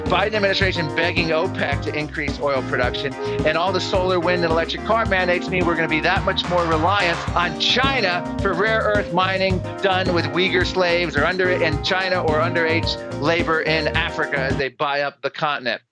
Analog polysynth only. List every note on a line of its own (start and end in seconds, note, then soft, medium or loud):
0.00 0.17 D4 loud
0.00 0.17 D#4 loud
0.00 0.17 G4 medium
0.00 0.17 A#4 loud
0.33 0.61 D4 medium
0.33 0.61 D#4 medium
0.33 0.61 G4 medium
0.33 0.61 A#4 loud
0.75 1.04 C4 loud
0.75 1.05 D#4 medium
0.75 1.05 F4 medium
0.75 1.05 A#4 loud
1.16 1.95 C4 loud
1.16 1.95 D#4 medium
1.16 1.95 F4 medium
1.16 1.95 G4 loud
2.56 3.00 C4 medium
2.56 3.00 D#4 medium
2.56 3.00 F4 medium
2.56 3.00 G#4 loud
3.11 3.50 C4 medium
3.11 3.50 D#4 medium
3.11 3.51 F4 medium
3.11 3.18 G4 medium
3.18 3.54 G#4 loud
3.66 4.06 C4 medium
3.66 4.06 D#4 medium
3.66 4.06 F4 medium
3.66 4.06 G#4 loud
4.21 4.61 C4 loud
4.21 4.61 D#4 medium
4.21 4.61 F4 medium
4.21 4.29 G4 medium
4.28 4.65 G#4 loud
4.77 5.11 A#3 medium
4.77 5.11 C4 medium
4.77 5.11 F4 medium
4.77 5.11 G4 loud
5.18 5.48 A#3 loud
5.18 5.48 C4 medium
5.18 5.48 F4 medium
5.18 5.49 G4 loud
5.60 6.39 A#3 loud
5.60 6.39 C4 medium
5.60 6.39 F4 medium
5.60 6.39 A#4 loud
6.58 6.71 G5 medium
6.72 6.85 F5 medium
6.86 6.99 D#5 medium
6.99 7.13 D5 medium
7.14 7.40 C5 medium
7.42 7.71 A#3 medium
7.42 7.71 D4 medium
7.42 7.71 D#4 medium
7.42 7.71 G4 medium
7.83 7.93 A#3 medium
7.83 7.93 D4 medium
7.83 7.93 D#4 medium
7.83 7.93 G4 medium
7.97 8.75 A#3 medium
7.97 8.76 C4 medium
7.97 8.76 D#4 medium
7.97 8.76 A#4 medium
9.64 9.93 C4 medium
9.64 9.93 D#4 medium
9.64 9.94 F4 medium
9.64 9.94 A#4 medium
10.05 10.15 C4 medium
10.05 10.15 D#4 medium
10.05 10.15 F4 medium
10.05 10.16 A#4 medium
10.19 10.98 C4 medium
10.19 10.98 D#4 medium
10.19 10.98 F4 medium
10.19 10.98 A#4 loud
11.44 11.78 C4 medium
11.44 11.78 D#4 medium
11.44 11.78 F4 medium
11.44 11.78 G#4 loud
11.86 12.16 C4 medium
11.86 12.16 D#4 medium
11.86 12.16 F4 medium
11.86 12.16 A#4 medium
12.28 12.37 C4 medium
12.28 12.38 D#4 medium
12.28 12.38 F4 medium
12.28 12.38 G#4 medium
12.41 13.20 C4 medium
12.41 13.20 D#4 medium
12.41 13.20 F4 medium
12.41 13.20 A#4 loud
13.66 14.00 C4 medium
13.66 14.00 F4 medium
13.66 14.00 G4 medium
13.66 14.00 A#4 medium
14.08 14.38 C4 medium
14.08 14.38 F4 medium
14.08 14.38 G4 medium
14.08 14.38 A#4 medium
14.50 14.60 C4 medium
14.50 14.60 F4 medium
14.50 14.60 G4 medium
14.50 14.60 A#4 medium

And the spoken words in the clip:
Biden administration begging OPEC to increase oil production. And all the solar, wind, and electric car mandates mean we're going to be that much more reliant on China for rare earth mining done with Uyghur slaves or under in China or underage labor in Africa as they buy up the continent.